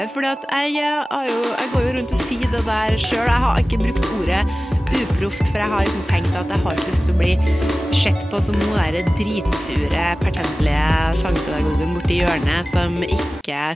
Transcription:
Already playing: A5
0.29 A5
0.37 A5
0.75 A5
0.82 A5
1.05 A5
1.28 A5, snare
1.44 snare
1.51 A5
1.59 snare
1.74 C#4 B5, kick, closed hi-hat
1.97 F#4 G4 B4 C#5, open hi-hat
2.12 A1 F#4 G4 B4 E5 B5, closed hi-hat
2.20 snare
2.35 closed hi-hat
2.43 C#2 B5, finger snap, kick, open hi-hat
2.58 C#2, snare, closed hi-hat
2.66 A5, closed hi-hat
2.70 G5
2.89 F#4 G4 B4 C#5, kick, open hi-hat
3.04 F#5, finger snap
3.12 snare
3.27 A1, kick, closed hi-hat
3.35 open hi-hat
3.57 kick, closed hi-hat
3.73 B5
3.80 F#4 G4 B4 C#5, open hi-hat
3.95 A1 F#4 G4 B4 C#5, closed hi-hat
4.03 D6, snare
4.18 closed hi-hat
4.26 C#2 B5, open hi-hat
4.41 C#2, closed hi-hat
4.49 A5, closed hi-hat
4.72 kick, open hi-hat
4.87 A1 A5, finger snap
4.95 snare
5.10 kick, closed hi-hat
5.18 D4, open hi-hat
5.33 claves
5.40 A5, kick, closed hi-hat
5.46 C#5
5.63 E4 F#4 A4 C#5, open hi-hat
5.68 E5
5.79 D2 E4 F#4 A4 D5 A5, closed hi-hat
5.86 snare
6.02 closed hi-hat
6.09 F#2 A5, finger snap, kick, open hi-hat
6.25 F#2 F#5, snare, closed hi-hat
6.32 F#5, closed hi-hat
6.55 E4 F#4 A4 C#5, kick, open hi-hat
6.70 E5, finger snap
6.78 snare
6.93 D2, kick, closed hi-hat
7.01 open hi-hat
7.24 kick, closed hi-hat
7.39 A5
7.47 E4 F#4 A4 C#5, open hi-hat, claves
7.62 D2 E4 F#4 A4 C#5, snare, closed hi-hat
7.69 C#6, snare
7.85 closed hi-hat
7.92 F#2 A5, open hi-hat
8.08 F#2, closed hi-hat
8.15 F#5, closed hi-hat
8.38 kick, open hi-hat
8.54 D2 E4 F#4 A4 C#5 B5, finger snap
8.61 snare
8.76 kick, closed hi-hat
8.84 open hi-hat
8.99 claves
9.07 C#4 B5, kick, closed hi-hat
9.30 F#4 G4 B4 C#5, open hi-hat
9.40 B4 G5
9.45 A1 F#4 G4 B4 E5 B5, closed hi-hat
9.53 snare
9.68 closed hi-hat
9.76 C#2 B5, finger snap, kick, open hi-hat
9.91 C#2, snare, closed hi-hat
9.98 A5, closed hi-hat
10.21 F#4 G4 B4 C#5, kick, open hi-hat
10.37 F#5, finger snap
10.44 snare
10.60 A1, kick, closed hi-hat
10.67 open hi-hat
10.90 kick, closed hi-hat
11.05 B5
11.13 F#4 G4 B4 C#5, open hi-hat
11.28 A1 F#4 G4 B4 C#5, closed hi-hat
11.36 D6, snare
11.51 closed hi-hat
11.59 C#2 B5, open hi-hat
11.74 C#2, closed hi-hat
11.82 A5, closed hi-hat
12.05 kick, open hi-hat
12.20 A1 A5, finger snap
12.28 snare
12.43 kick, closed hi-hat
12.50 D4, open hi-hat
12.62 C#5 E5
12.66 claves
12.73 A5, kick, closed hi-hat
12.96 E4 F#4 A4 C#5, open hi-hat
13.11 D2 E4 F#4 A4 D5 F#5 A5, closed hi-hat
13.19 snare
13.35 closed hi-hat

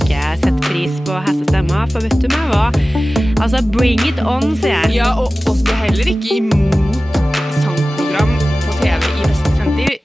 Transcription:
0.01 D2 D3, kick, closed hi-hat
0.22 closed hi-hat
0.43 D3 C4, kick, closed hi-hat
0.64 clap, closed hi-hat
0.85 D3
1.06 D3, closed hi-hat
1.27 D4, closed hi-hat
1.48 D2 D3, kick, closed hi-hat
1.69 D3, closed hi-hat
1.90 closed hi-hat
2.00 closed hi-hat
2.11 D2 C4, kick, closed hi-hat
2.32 clap, closed hi-hat
2.53 D2 D3, kick, closed hi-hat
2.74 D2 D3, kick, closed hi-hat
2.95 D4
3.16 A1 A3, kick, closed hi-hat
3.37 A1 A3, kick, closed hi-hat
3.58 closed hi-hat
3.79 E2 C4, kick, closed hi-hat
4.00 clap, closed hi-hat
4.21 A3
4.42 A3, closed hi-hat
4.63 G4, closed hi-hat
4.84 A1 A3, kick, closed hi-hat
5.05 A3, closed hi-hat
5.26 E2, closed hi-hat
5.31 closed hi-hat
5.36 closed hi-hat
5.41 closed hi-hat
5.47 A1 C4, kick, open hi-hat
5.67 clap, closed hi-hat
5.78 E2
5.88 A1 A3, kick, closed hi-hat
5.95 closed hi-hat
6.02 closed hi-hat
6.09 A3
6.30 G4
6.51 D2 D3 C4 F4 A4 D5, kick, closed hi-hat
6.72 D2 D3, kick, closed hi-hat
6.93 closed hi-hat
7.14 D3 C4, kick, closed hi-hat
7.35 clap, closed hi-hat
7.56 D3
7.77 D3, closed hi-hat
7.98 D4, closed hi-hat
8.19 D2 D3, kick, closed hi-hat
8.40 D3, closed hi-hat
8.61 closed hi-hat
8.72 closed hi-hat
8.82 D2 C4, kick, closed hi-hat
9.03 clap, closed hi-hat
9.24 D2 D3, kick, closed hi-hat
9.45 D2 D3, kick, closed hi-hat
9.66 D4

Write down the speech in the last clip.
ikke setter pris på hestestemmer, for vet du meg hva? Altså, bring it on, sier jeg. Ja, og, og vi er heller ikke imot sangprogram på TV i beste sendetid.